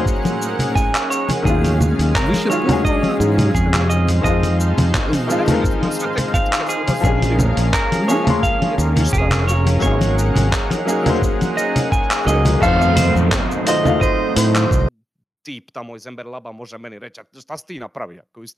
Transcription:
Already playing: F#3 A#3 C#4 D#4 G#4 A#4 C5 F#5
0.06 kick, cabasa
0.25 open hi-hat, high conga, cabasa
0.42 cabasa
0.59 open hi-hat, low conga, cabasa
0.75 G#5, kick, cabasa
0.95 clap, open hi-hat, cabasa
1.10 C#5, cabasa
1.29 open hi-hat, high conga, low conga, cabasa
1.42 D#2 D#3 F#3 G#3 C#4 G#4 F5, kick
1.47 C#4 F4, cabasa
1.64 open hi-hat, high conga, cabasa
1.81 low conga, cabasa
1.99 D#2, open hi-hat, cabasa
2.15 A#4, kick, clap, cabasa
2.34 open hi-hat, high conga, cabasa
2.48 D#3 F#3 G#3 C#4 F4 C#5, cabasa
2.65 D#3 G#3 F#4, open hi-hat, low conga
2.70 C#4 G#4, cabasa
2.85 D#5, kick, cabasa
3.03 open hi-hat, high conga
3.20 G#2, cabasa
3.38 open hi-hat, low conga, cabasa
3.55 F2 G#4, kick, cabasa
3.74 clap, open hi-hat, low conga, cabasa
3.89 D#4 C5 D#5, cabasa
4.08 open hi-hat, high conga, cabasa
4.21 F2 D#3 F3 G#3 D#5, kick
4.26 C4 F4, cabasa
4.43 open hi-hat, high conga, cabasa
4.60 cabasa
4.78 F2, open hi-hat, low conga, cabasa
4.94 kick, clap, cabasa
5.13 open hi-hat, high conga, cabasa
5.28 D#3 F3 G#3 C4 F4, cabasa
5.45 D#3 F3 G#3, open hi-hat, low conga
5.49 C4 A#4, cabasa
5.64 kick, cabasa
5.83 open hi-hat, high conga
6.00 cabasa
6.18 open hi-hat, low conga, cabasa
6.34 F5, kick, cabasa
6.53 clap, open hi-hat, cabasa
6.69 G#4, cabasa
6.88 open hi-hat, high conga, low conga, cabasa
7.01 A#1 F3 G#3 A#3 C#4 G#4 A#4, kick, cabasa
7.06 C#4 G#4
7.22 open hi-hat, high conga, cabasa
7.39 low conga, cabasa
7.57 A#1, open hi-hat, cabasa
7.73 A#4, kick, clap, cabasa
7.92 open hi-hat, high conga, cabasa
8.07 F3 G#3 A#3 C#4 G#4 C#5, cabasa
8.24 F3 G#3 A#3, open hi-hat, low conga
8.28 C#4 C6, cabasa
8.43 F5, kick, cabasa
8.62 open hi-hat, high conga
8.78 D#2, cabasa
8.96 open hi-hat, low conga, cabasa
9.13 F1 G#4, kick, cabasa
9.31 clap, open hi-hat, low conga, cabasa
9.48 C#5, cabasa
9.66 open hi-hat, high conga, cabasa
9.79 G#1 F#3 A#3 C#4 C#5, kick
9.83 D#4 G#4 F#5, cabasa
10.01 open hi-hat, high conga, cabasa
10.19 cabasa
10.36 G#1, open hi-hat, low conga, cabasa
10.52 kick, clap, cabasa
10.71 open hi-hat, high conga, cabasa
10.85 F#3 A#3 C#4 D#4 G#4, cabasa
11.02 F#3 A#3 C#4, open hi-hat, low conga
11.07 D#4 C5, cabasa
11.22 kick, cabasa
11.41 open hi-hat, high conga, cabasa
11.57 D#5, cabasa
11.76 open hi-hat, low conga, cabasa
11.92 G#5, kick, cabasa
12.11 clap, open hi-hat, cabasa
12.25 C#2 F#3 A#3 C#4 D#4 G#4 D#5, cabasa
12.45 open hi-hat, high conga, low conga, cabasa
12.59 F2 D#3 F#3 A3 C4 D#4 F4 A4 D#5, kick, downlifter
12.63 F#4 C5 F5, cabasa
12.81 cabasa
12.96 C5, open hi-hat, low conga, cabasa
13.15 F2, cabasa
13.32 kick, clap, cabasa
13.51 cabasa
13.65 A3 D#4 F4 F#4 C5 D#5, open hi-hat, cabasa
13.82 A3 D#4 F4, low conga
13.86 F#4 F5, cabasa
14.01 C5 D#5, kick, cabasa
14.36 A2 C5, open hi-hat, cabasa
14.55 clap, cabasa
14.71 C2, kick, cabasa

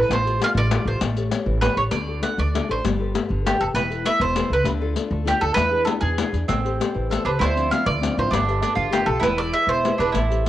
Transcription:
Already playing: B4
0.08 A1 A3, riq
0.13 C5
0.24 F4 G4 A4, riq
0.39 F4 G4 A4, riq
0.44 F5
0.55 A1 A3 D5
0.71 F4 G4 A4, riq
0.85 A1 F4 G4 A4 C5
1.01 A1 A3, riq
1.17 G4 A4 C#5, riq
1.31 G4 A4 C#5, riq
1.46 A1 E3
1.61 G4 A4 B4 C#5, riq
1.77 A1 G4 A4 C#5
1.91 D2 D3 D5, riq
2.08 D4 F#4 A4
2.22 D4 F#4 A4 F#5, riq
2.38 D2 A3 D5, riq
2.54 D4 F#4 A4, riq
2.69 A1 D4 F#4 A4 C5
2.84 G1 G3, riq
2.99 G4 A4 B4
3.14 G4 A4 B4, riq
3.29 G1 D3
3.45 G4 A4 B4, riq
3.59 F1 G4 A4 B4
3.74 E1 E3 B4, riq
3.90 E4 A4 B4, riq
4.04 E4 A4 B4 E5, riq
4.20 E1 B2 C5
4.36 E4 A4 B4, riq
4.50 C#2 E4 A4 B4
4.64 D2 D3, riq
4.80 D4 F4 A4
4.96 D4 F4 A4, riq
5.11 D2 A3
5.25 D4 F4 G4 A4, riq
5.40 D2 D4 F4 A4
5.54 E2 E3 B4, riq
5.71 D4 E4 G#4
5.85 D4 E4 G#4 A4, riq
6.01 E2 B2 G#4, riq
6.18 D4 E4 G#4, riq
6.33 E2 D4 E4 G#4, riq
6.48 A1 A3 C4, riq
6.65 G4 A4 C5, riq
6.80 G4 A4 C5, riq
6.94 A1 E3
7.10 G4 A4 C5, riq
7.25 C#2 D4 G4 A4 B4 C5
7.39 D2 D3 E4 C5, riq
7.55 F3 C4 D4, riq
7.70 F3 C4 D4 F5, riq
7.85 D2 A3 D5
8.01 F3 C4 D4, riq
8.17 G#1 C4 D4 F4 C5
8.31 G1 G3 D4, riq
8.47 G4 A4 B4, riq
8.62 D4 G4 A4 B4, riq
8.75 G1 D3 F4
8.90 G4 A4 B4, riq
9.06 B1 G4 A4 B4
9.20 E1 E3 E4 B4, riq
9.38 E4 G#4 B4 D5
9.54 E4 G#4 B4 E5
9.67 E1 B2 C5
9.85 E4 G#4 B4, riq
9.98 E1 D4 E4 G#4 B4, riq
10.12 A1 A3 E4, riq
10.30 G4 A4 C5, riq
10.45 G4 A4

